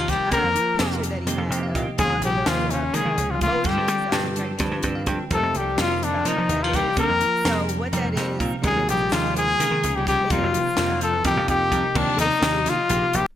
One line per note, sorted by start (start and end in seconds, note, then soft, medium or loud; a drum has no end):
0.00 0.16 D#2 medium
0.00 0.32 C3 medium
0.00 0.12 F3 medium
0.00 0.32 F3 soft
0.00 0.32 A#3 medium
0.00 0.33 D#4 medium
0.00 0.11 F4 medium
0.00 0.33 G4 medium
0.07 0.22 D#3 medium
0.07 0.23 A#3 medium
0.07 0.23 C4 medium
0.07 0.23 G4 medium
0.07 0.32 G4 medium
0.07 kick medium
0.07 closed hi-hat medium
0.12 0.35 G3 medium
0.20 muted slap bass stroke soft
0.31 0.43 D3 medium
0.31 0.46 D#3 medium
0.31 0.47 A#3 medium
0.31 1.01 A#3 medium
0.31 0.47 C4 medium
0.31 0.47 G4 medium
0.31 1.00 A#4 medium
0.31 kick medium
0.31 closed hi-hat medium
0.44 0.56 F2 medium
0.55 0.77 F3 medium
0.55 closed hi-hat medium
0.79 1.22 F2 medium
0.79 1.15 C3 medium
0.79 0.94 D#3 medium
0.79 1.15 F3 medium
0.79 1.15 A#3 medium
0.79 0.94 A#3 medium
0.79 0.95 C4 medium
0.79 1.15 D#4 medium
0.79 1.16 G4 medium
0.79 0.95 G4 medium
0.79 snare loud
0.79 closed hi-hat medium
1.03 closed hi-hat medium
1.26 1.37 F2 medium
1.26 1.97 C3 medium
1.26 1.42 D#3 medium
1.26 1.97 F3 medium
1.26 1.97 A#3 medium
1.26 1.42 A#3 medium
1.26 1.42 C4 medium
1.26 1.98 D#4 medium
1.26 1.99 G4 medium
1.26 1.42 G4 medium
1.26 closed hi-hat medium
1.38 1.49 F2 medium
1.50 1.72 F2 medium
1.50 1.66 A#3 soft
1.50 1.66 C4 soft
1.50 1.65 G4 medium
1.50 1.63 G5 medium
1.50 closed hi-hat medium
1.63 1.74 F5 medium
1.74 1.86 A#2 medium
1.74 1.89 D#3 medium
1.74 1.89 A#3 medium
1.74 1.90 C4 medium
1.74 1.90 G4 medium
1.74 1.98 D#5 medium
1.74 kick medium
1.74 closed hi-hat medium
1.98 2.09 D#2 medium
1.98 2.37 C3 medium
1.98 2.13 F3 medium
1.98 2.37 F3 medium
1.98 2.22 G#3 medium
1.98 2.37 A#3 medium
1.98 2.13 A#3 medium
1.98 2.13 C#4 medium
1.98 2.37 D#4 medium
1.98 2.37 G#4 medium
1.98 2.14 G#4 medium
1.98 2.21 G#4 loud
1.98 kick loud
1.98 closed hi-hat medium
2.09 2.20 D#2 medium
2.21 2.43 A#1 medium
2.21 2.47 G3 medium
2.21 closed hi-hat medium
2.25 2.49 G4 medium
2.45 2.89 D#2 medium
2.45 2.82 C3 medium
2.45 2.60 F3 medium
2.45 2.82 F3 medium
2.45 2.71 F3 medium
2.45 2.82 A#3 medium
2.45 2.61 A#3 medium
2.45 2.61 C#4 medium
2.45 2.82 D#4 medium
2.45 2.73 F4 medium
2.45 2.82 G4 medium
2.45 2.61 G#4 medium
2.45 snare loud
2.45 closed hi-hat medium
2.70 2.96 C#3 medium
2.70 2.96 C#4 medium
2.70 closed hi-hat medium
2.92 3.64 C3 medium
2.92 3.05 D#3 medium
2.92 3.65 F3 medium
2.92 3.08 F3 medium
2.92 3.33 G#3 medium
2.92 3.65 A#3 soft
2.92 3.08 A#3 medium
2.92 3.08 C#4 medium
2.92 3.65 D#4 medium
2.92 3.08 G#4 medium
2.92 3.65 G#4 medium
2.92 3.32 G#4 medium
2.92 closed hi-hat medium
3.06 3.17 D#3 medium
3.17 3.50 C#2 medium
3.17 3.33 A#3 soft
3.17 3.33 C#4 soft
3.17 3.32 G#4 medium
3.17 closed hi-hat medium
3.31 3.43 F3 medium
3.31 3.41 F4 medium
3.41 3.56 F3 medium
3.41 3.56 A#3 medium
3.41 3.56 C#4 medium
3.41 3.69 F4 medium
3.41 3.56 G#4 medium
3.41 kick medium
3.41 closed hi-hat medium
3.45 3.69 F3 medium
3.64 3.76 G2 medium
3.64 4.03 D3 medium
3.64 3.79 F3 medium
3.64 4.03 G3 medium
3.64 4.03 C4 medium
3.64 3.80 C4 medium
3.64 3.80 D4 medium
3.64 4.03 F4 medium
3.64 4.38 G4 medium
3.64 4.03 A4 medium
3.64 3.80 A4 medium
3.64 kick medium
3.64 closed hi-hat medium
3.69 4.38 G3 medium
3.78 3.88 G2 medium
3.88 4.10 G3 medium
3.88 closed hi-hat medium
4.12 4.55 G2 medium
4.12 4.48 D3 medium
4.12 4.27 F3 soft
4.12 4.48 G3 medium
4.12 4.49 C4 soft
4.12 4.28 C4 medium
4.12 4.28 D4 medium
4.12 4.49 F4 medium
4.12 4.49 A4 medium
4.12 4.28 A4 medium
4.12 snare medium
4.12 closed hi-hat medium
4.36 4.52 C4 soft
4.36 4.51 D4 soft
4.36 4.51 A4 soft
4.36 closed hi-hat medium
4.59 4.71 G2 medium
4.59 5.31 D3 medium
4.59 4.75 F3 medium
4.59 5.31 G3 medium
4.59 5.31 C4 medium
4.59 4.75 C4 medium
4.59 4.75 D4 medium
4.59 5.31 F4 medium
4.59 4.75 A4 medium
4.59 5.32 B4 medium
4.59 kick medium
4.59 snare soft
4.59 closed hi-hat medium
4.71 4.83 G2 medium
4.83 5.05 G2 medium
4.83 4.99 C4 soft
4.83 4.99 D4 soft
4.83 4.98 A4 medium
4.83 4.95 D5 medium
4.83 kick medium
4.83 closed hi-hat medium
4.95 5.07 F5 medium
5.06 5.18 G2 medium
5.06 5.23 F3 medium
5.06 5.23 C4 medium
5.06 5.23 D4 medium
5.06 5.23 A4 medium
5.06 5.30 G5 medium
5.06 kick medium
5.06 closed hi-hat medium
5.30 5.42 F2 medium
5.30 5.69 C3 medium
5.30 5.70 F3 medium
5.30 5.46 G3 medium
5.30 5.70 A#3 medium
5.30 5.46 C4 medium
5.30 5.70 D#4 medium
5.30 5.46 D#4 medium
5.30 5.70 G4 medium
5.30 5.59 A4 medium
5.30 5.46 A#4 medium
5.30 kick medium
5.30 closed hi-hat medium
5.36 5.56 A3 medium
5.43 5.54 F2 medium
5.55 5.76 C2 medium
5.55 5.80 G4 medium
5.55 closed hi-hat medium
5.60 5.81 G3 medium
5.77 6.21 F2 medium
5.77 6.14 C3 medium
5.77 6.14 F3 medium
5.77 5.93 G3 medium
5.77 6.14 A#3 soft
5.77 5.93 C4 medium
5.77 6.14 D#4 medium
5.77 5.94 D#4 medium
5.77 6.14 A#4 medium
5.77 5.94 A#4 medium
5.77 snare loud
5.77 closed hi-hat medium
5.81 6.04 F3 medium
5.81 6.06 F4 medium
6.02 6.28 D3 medium
6.02 6.17 C4 soft
6.02 6.30 D4 medium
6.02 6.17 D#4 soft
6.02 6.17 A#4 soft
6.02 closed hi-hat medium
6.24 6.97 C3 medium
6.24 6.64 D#3 medium
6.24 6.97 F3 soft
6.24 6.37 F3 medium
6.24 6.41 G3 medium
6.24 6.97 A#3 medium
6.24 6.41 C4 medium
6.24 6.97 D#4 soft
6.24 6.41 D#4 medium
6.24 6.64 D#4 medium
6.24 6.97 A#4 medium
6.24 6.41 A#4 medium
6.24 closed hi-hat medium
6.38 6.48 F3 medium
6.49 6.81 D#2 medium
6.49 6.65 C4 soft
6.49 6.65 D#4 soft
6.49 6.64 A#4 medium
6.49 closed hi-hat medium
6.63 6.76 F3 medium
6.63 6.77 F4 medium
6.73 6.88 G3 soft
6.73 6.99 G3 medium
6.73 6.89 C4 medium
6.73 6.88 D#4 medium
6.73 6.99 G4 medium
6.73 6.89 A#4 medium
6.73 kick medium
6.73 closed hi-hat medium
6.85 muted slap bass stroke soft
6.97 7.08 D3 loud
6.97 7.12 G3 medium
6.97 7.65 A#3 medium
6.97 7.12 C4 medium
6.97 7.12 D#4 medium
6.97 7.13 A#4 medium
6.97 7.66 A#4 medium
6.97 kick loud
6.97 closed hi-hat medium
7.09 7.23 F2 medium
7.21 7.43 F3 medium
7.21 closed hi-hat medium
7.44 7.88 F2 medium
7.44 7.80 C3 medium
7.44 7.81 F3 medium
7.44 7.59 G3 medium
7.44 7.81 A#3 medium
7.44 7.59 C4 medium
7.44 7.81 D#4 medium
7.44 7.60 D#4 medium
7.44 7.81 G4 medium
7.44 7.60 A#4 medium
7.44 snare loud
7.44 closed hi-hat medium
7.69 closed hi-hat medium
7.92 8.03 F2 medium
7.92 8.61 C3 medium
7.92 8.61 F3 medium
7.92 8.07 G3 medium
7.92 8.61 A#3 medium
7.92 8.07 C4 medium
7.92 8.62 D#4 medium
7.92 8.07 D#4 medium
7.92 8.64 G4 medium
7.92 8.07 A#4 medium
7.92 closed hi-hat medium
8.04 8.15 F2 medium
8.16 8.38 F2 medium
8.16 8.31 C4 soft
8.16 8.31 D#4 medium
8.16 8.30 A#4 medium
8.16 8.38 G5 medium
8.16 snare soft
8.16 closed hi-hat medium
8.39 8.51 A#2 medium
8.39 8.55 G3 medium
8.39 8.55 C4 medium
8.39 8.55 D#4 medium
8.39 8.55 A#4 medium
8.39 8.62 F5 medium
8.39 kick medium
8.39 closed hi-hat medium
8.62 8.74 D#2 medium
8.62 9.01 C3 medium
8.62 9.01 F3 medium
8.62 8.78 G#3 medium
8.62 8.87 G#3 medium
8.62 9.01 A#3 medium
8.62 8.79 C#4 medium
8.62 9.02 D#4 medium
8.62 8.79 F4 medium
8.62 9.02 G#4 medium
8.62 8.79 A#4 medium
8.62 kick loud
8.62 closed hi-hat medium
8.66 8.87 G#4 medium
8.76 8.87 D#2 medium
8.88 9.09 A#1 loud
8.88 9.14 G3 medium
8.88 9.15 G4 medium
8.88 closed hi-hat medium
9.10 9.54 D#2 medium
9.10 9.46 C3 medium
9.10 9.47 F3 medium
9.10 9.36 F3 medium
9.10 9.26 G#3 medium
9.10 9.47 A#3 medium
9.10 9.26 C#4 medium
9.10 9.47 D#4 medium
9.10 9.36 F4 medium
9.10 9.27 F4 medium
9.10 9.47 G#4 medium
9.10 9.27 A#4 medium
9.10 snare loud
9.10 closed hi-hat medium
9.36 9.92 G#3 medium
9.36 9.50 C#4 soft
9.36 9.50 F4 soft
9.36 9.97 G#4 loud
9.36 9.50 A#4 soft
9.36 closed hi-hat medium
9.58 10.29 C3 medium
9.58 9.70 D#3 medium
9.58 10.29 F3 medium
9.58 9.74 G#3 medium
9.58 10.29 A#3 medium
9.58 9.74 C#4 medium
9.58 10.30 D#4 medium
9.58 9.74 F4 medium
9.58 10.30 G#4 medium
9.58 9.74 A#4 medium
9.58 closed hi-hat medium
9.71 9.82 D#3 medium
9.83 10.15 C#2 medium
9.83 9.98 C#4 soft
9.83 9.97 F4 soft
9.83 9.97 A#4 medium
9.83 closed hi-hat medium
9.96 10.07 G3 medium
9.96 10.07 G4 medium
10.07 10.33 G3 medium
10.07 10.21 G#3 medium
10.07 10.21 C#4 medium
10.07 10.21 F4 medium
10.07 10.33 G4 medium
10.07 10.22 A#4 medium
10.07 kick medium
10.07 closed hi-hat medium
10.30 10.41 F2 loud
10.30 10.68 C3 medium
10.30 10.68 F3 medium
10.30 11.50 F3 medium
10.30 10.45 G3 medium
10.30 10.68 A#3 medium
10.30 10.45 C4 medium
10.30 10.68 D#4 medium
10.30 10.45 D#4 medium
10.30 11.02 F4 medium
10.30 10.69 G4 medium
10.30 10.45 A#4 medium
10.30 kick medium
10.30 closed hi-hat medium
10.43 10.56 F2 medium
10.54 10.75 F3 medium
10.54 closed hi-hat medium
10.77 11.20 F2 medium
10.77 11.13 C3 medium
10.77 11.13 F3 medium
10.77 10.92 G3 medium
10.77 11.13 A#3 medium
10.77 10.92 C4 medium
10.77 10.92 D#4 medium
10.77 11.13 D#4 medium
10.77 11.14 F4 medium
10.77 10.92 A#4 medium
10.77 snare loud
10.77 closed hi-hat medium
11.01 11.16 C4 soft
11.01 11.16 D#4 soft
11.01 11.24 A4 medium
11.01 11.15 A#4 soft
11.01 closed hi-hat medium
11.24 11.35 F2 medium
11.24 11.94 C3 medium
11.24 11.94 F3 medium
11.24 11.39 G3 medium
11.24 11.95 A#3 medium
11.24 11.39 C4 medium
11.24 11.95 D#4 medium
11.24 11.39 D#4 medium
11.24 11.48 G4 medium
11.24 11.96 A#4 medium
11.24 11.39 A#4 medium
11.24 kick loud
11.24 closed hi-hat medium
11.37 11.47 F2 medium
11.48 11.69 F2 medium
11.48 11.63 C4 soft
11.48 11.63 D#4 soft
11.48 11.98 G4 medium
11.48 11.62 A#4 medium
11.48 11.70 G5 medium
11.48 kick medium
11.48 closed hi-hat medium
11.71 11.82 F2 medium
11.71 11.86 G3 medium
11.71 11.86 C4 medium
11.71 11.87 D#4 medium
11.71 11.87 A#4 medium
11.71 11.93 D#5 medium
11.71 kick medium
11.71 closed hi-hat medium
11.94 12.06 D#2 loud
11.94 12.33 C3 medium
11.94 12.09 F3 medium
11.94 12.34 F3 medium
11.94 12.10 A#3 medium
11.94 12.34 A#3 medium
11.94 12.10 D4 medium
11.94 12.19 D4 medium
11.94 12.34 D#4 medium
11.94 12.10 G4 medium
11.94 12.34 G4 medium
11.94 kick loud
11.94 crash medium
12.18 12.29 D#2 medium
12.18 12.71 D#4 medium
12.18 closed hi-hat medium
12.42 12.67 D#2 medium
12.42 12.78 C3 medium
12.42 12.78 F3 medium
12.42 12.57 F3 medium
12.42 12.57 A#3 medium
12.42 12.79 A#3 medium
12.42 12.58 D4 medium
12.42 12.79 D#4 medium
12.42 12.58 G4 medium
12.42 12.79 G4 medium
12.42 snare loud
12.42 closed hi-hat medium
12.65 12.77 D#3 medium
12.65 12.81 A#3 soft
12.65 12.81 D4 soft
12.65 13.17 F4 medium
12.65 12.80 G4 soft
12.65 snare soft
12.65 closed hi-hat medium
12.89 13.01 A#1 loud
12.89 13.26 C3 medium
12.89 13.26 F3 medium
12.89 13.05 F3 medium
12.89 13.26 A#3 medium
12.89 13.05 A#3 medium
12.89 13.05 D4 medium
12.89 13.26 D#4 medium
12.89 13.26 G4 medium
12.89 13.05 G4 medium
12.89 closed hi-hat medium
13.13 13.26 A#1 medium
13.13 13.26 A#3 soft
13.13 13.26 D4 soft
13.13 13.26 G4 medium
13.13 closed hi-hat medium